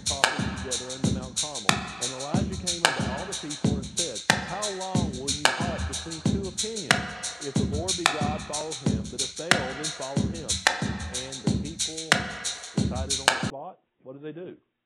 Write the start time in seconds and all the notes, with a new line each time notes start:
0.07 udu, shaker
0.24 finger snap, shaker
0.39 kick, shaker
0.56 udu, shaker
0.72 shaker
0.90 shaker
1.04 kick, shaker
1.22 shaker
1.37 shaker
1.55 shaker
1.69 finger snap, kick, shaker
1.87 shaker
2.02 shaker
2.20 shaker
2.34 kick, shaker
2.52 udu, shaker
2.67 shaker
2.85 finger snap, shaker
2.99 kick, shaker
3.18 shaker
3.33 shaker
3.50 shaker
3.64 kick, shaker
3.83 shaker
3.98 shaker
4.16 shaker
4.30 finger snap, kick, shaker
4.48 shaker
4.63 shaker
4.81 shaker
4.95 kick, shaker
5.13 shaker
5.28 udu, shaker
5.45 finger snap, shaker
5.60 kick, shaker
5.78 udu, shaker
5.93 shaker
6.11 shaker
6.26 kick, shaker
6.44 shaker
6.58 shaker
6.76 shaker
6.91 finger snap, kick, shaker
7.09 shaker
7.24 shaker
7.42 shaker
7.56 kick, shaker
7.73 udu, shaker
7.89 shaker
8.06 finger snap, shaker
8.21 kick, shaker
8.39 shaker
8.54 shaker
8.72 shaker
8.86 kick, shaker
9.05 shaker
9.19 shaker
9.37 shaker
9.51 finger snap, kick, shaker
9.70 shaker
9.84 shaker
10.02 shaker
10.17 kick, shaker
10.35 shaker
10.49 udu, shaker
10.67 finger snap, shaker
10.82 kick, shaker
11.00 udu, shaker
11.14 shaker
11.32 shaker
11.47 kick, shaker
11.65 shaker
11.80 shaker
11.98 shaker
12.12 finger snap, kick, shaker
12.30 shaker
12.45 shaker
12.63 shaker
12.78 kick, shaker
12.95 udu, shaker
13.10 shaker
13.28 finger snap, shaker
13.43 kick, shaker